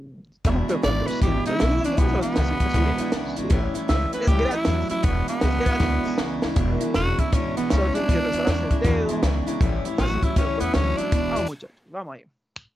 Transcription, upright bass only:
0.45 E1
0.70 muted upright bass stroke
0.84 G#1
1.09 muted upright bass stroke
1.22 G#1
1.47 muted upright bass stroke
1.61 B1
1.86 muted upright bass stroke
1.98 B1
2.24 muted upright bass stroke
2.37 C#2
2.74 D2
2.99 muted upright bass stroke
3.13 C#2
3.37 G#1
3.51 A1
3.75 muted upright bass stroke
3.89 C#2
4.13 muted upright bass stroke
4.28 C#2
4.53 muted upright bass stroke
4.67 E2
4.91 muted upright bass stroke
5.04 E1
5.29 muted upright bass stroke
5.43 C#2
5.66 muted upright bass stroke
5.80 D2
6.05 muted upright bass stroke
6.19 C#2
6.44 D2
6.57 E1
6.81 muted upright bass stroke
6.95 E1
7.19 muted upright bass stroke
7.33 G#1
7.57 B1
7.72 C#2
7.96 muted upright bass stroke
8.09 E2
8.33 E2
8.48 E2
8.71 muted upright bass stroke
8.85 E2
9.10 muted upright bass stroke
9.23 C#2
9.47 muted upright bass stroke
9.61 A1
9.85 muted upright bass stroke
9.98 A1
10.23 muted upright bass stroke
10.36 C#2
10.61 E2
10.75 D2
10.99 muted upright bass stroke
11.12 E1
11.37 E2

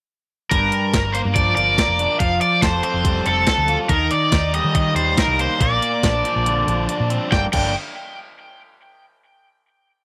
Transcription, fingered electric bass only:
0.51 G1
0.94 G1
1.25 G2
1.56 G1
1.88 F1
2.20 F1
2.62 F1
2.94 F1
3.26 F1
3.58 D2
3.89 D#2
4.32 D#2
4.64 D#3
4.95 D#2
5.28 C2
5.60 A#1
6.03 A#1
6.36 A#1
6.67 A#1
7.00 A#2
7.32 G1
7.54 G1

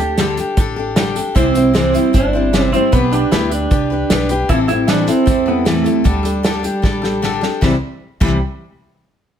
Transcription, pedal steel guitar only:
Already playing: G4
1.36 C4
1.75 C4
2.15 D4
2.62 C4
2.73 C4
2.93 B3
3.12 D4
3.32 E4
3.52 D4
4.50 E4
4.68 E4
4.89 D4
5.08 C4
5.48 B3
5.67 A3
6.07 G3
7.62 G3
8.23 G3

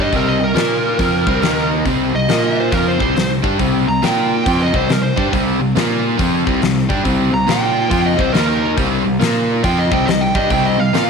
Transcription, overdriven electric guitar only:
Already playing: G3 D4 G4
0.13 C3 G3 C4
0.40 C3 G3
0.55 A#3 F4 A#4
0.99 F3 C4 F4
1.27 C3 G3 C4
1.42 D#3 A#3 D#4
1.86 C3 G3 C4
2.14 C3 G3
2.29 A#3 F4 A#4
2.72 F3 C4 F4
2.99 C3 G3 C4
3.16 C3 G3
3.43 G3 D4 G4
3.59 C3 G3 C4
3.87 C3 G3
4.02 A#3 F4 A#4
4.46 F3 C4 F4
4.73 C3 G3 C4
4.90 C3 G3
5.16 G3 D4 G4
5.32 C3 G3 C4
5.61 C3 G3
5.77 A#3 F4 A#4
6.18 F3 C4 F4
6.46 C3 G3 C4
6.62 C3 G3
6.89 G3 D4 G4
7.03 C3 G3 C4
7.31 C3 G3
7.47 A#3 F4 A#4
7.89 F3 C4 F4
8.17 C3 G3 C4
8.33 D#3 A#3 D#4
8.76 C3 G3 C4
9.04 C3 G3
9.20 A#3 F4 A#4
9.63 F3 C4 F4
9.91 C3 G3 C4
10.08 C3 G3
10.36 G3 D4 G4
10.50 C3 G3 C4
10.78 C3 G3
10.93 A#3 F4 A#4

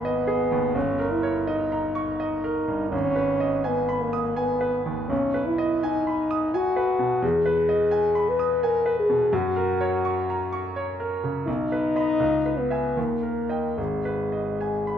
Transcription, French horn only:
0.04 B3
0.76 C#4
1.11 E4
1.47 D#4
2.91 C#4
3.66 B3
4.01 A#3
4.36 B3
5.09 C#4
5.46 E4
5.84 D#4
6.55 F#4
7.24 G#4
8.29 B4
8.64 A#4
8.99 G#4
9.34 F#4
11.47 D#4
12.59 B3
12.98 A#3
13.79 G#3

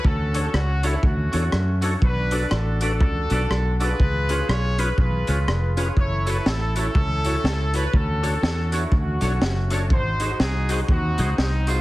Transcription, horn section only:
0.06 C#4 F#4 A4
0.55 F#4
0.85 E4
1.05 A3 C#4 F#4
2.04 D4 F#4 B4
2.54 A4
2.83 D4 F#4 A4
3.82 F4 G#4 B4
4.50 C#5
4.80 B4
4.99 F4 G#4 B4
5.98 E4 A4 C#5
6.28 B4
6.47 A4
6.78 C#4 E4 A4
7.75 B4
7.95 C#4 F#4 A4
8.76 E4
8.95 A3 C#4 F#4
9.92 D#4 F#4 C5
10.42 G#4
10.71 G#4
10.91 C4 D#4 F#4
11.41 D#4
11.70 G#3 B3 F4

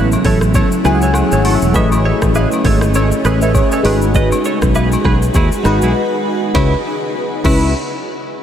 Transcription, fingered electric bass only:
Already playing: A1
0.25 A1
0.85 C#2
1.32 G#1
1.62 E1
1.75 A1
2.22 A1
2.65 G#1
3.25 A1
3.85 G#1
4.62 B1
5.05 B1
5.35 D#2
5.65 G#1
5.82 B1
6.55 C#2
7.45 C#2

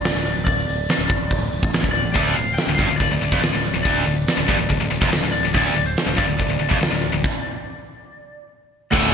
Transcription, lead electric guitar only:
Already playing: D5
0.45 D5
1.91 D5
2.12 D5
2.23 D5
2.34 F5
2.54 G5
2.74 F5
2.96 D5
3.83 D5
5.32 D5
5.54 D5
5.64 D5
5.86 C5
6.17 D5
8.92 G5

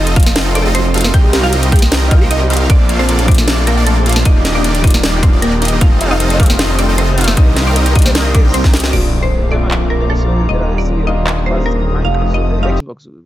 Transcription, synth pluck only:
0.16 F4 F5
0.55 D4 D5
0.75 C4 C5
1.14 G4 G5
1.43 F4 F5
1.72 G4 G5
2.11 F4 F5
2.31 D#4 D#5
2.70 D4 D5
2.99 C4 C5
3.28 D4 D5
3.67 A#3 A#4
3.86 A3 A4
4.26 D#4 D#5
4.55 D4 D5
4.84 D#4 D#5
5.23 C4 C5
5.42 A#3 A#4
5.81 F4 F5
6.11 D#4 D#5
6.40 F4 F5
6.79 D4 D5
6.98 C4 C5
7.37 D#4 D#5
7.67 D4 D5
7.96 D#4 D#5
8.34 D4 D5
8.54 C4 C5
8.93 D5
9.23 C5
9.51 D5
9.90 A#4
10.10 A4
10.49 D#5
10.78 D5
11.07 D#5
11.46 C5
11.66 A#4
12.05 F5
12.34 D#5
12.63 F5

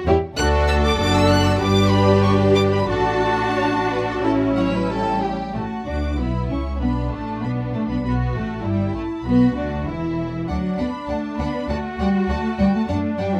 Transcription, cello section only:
0.07 G4
0.38 A4
1.61 G4
2.89 F#4
4.56 F#3
4.89 G3
5.54 A3
5.87 D4
6.19 B3
6.50 C#4
6.81 B3
7.12 A3
7.43 B3
7.74 A3
7.89 B3
8.04 B3
8.34 A3
8.65 G3
8.95 A3
9.26 B3
9.56 D3
9.87 E3
10.49 F#3
10.79 B3
11.10 A3
11.40 B3
11.70 A3
12.00 G3
12.30 A3
12.60 G3
12.75 A3
12.89 A3
13.18 G3
13.34 E3

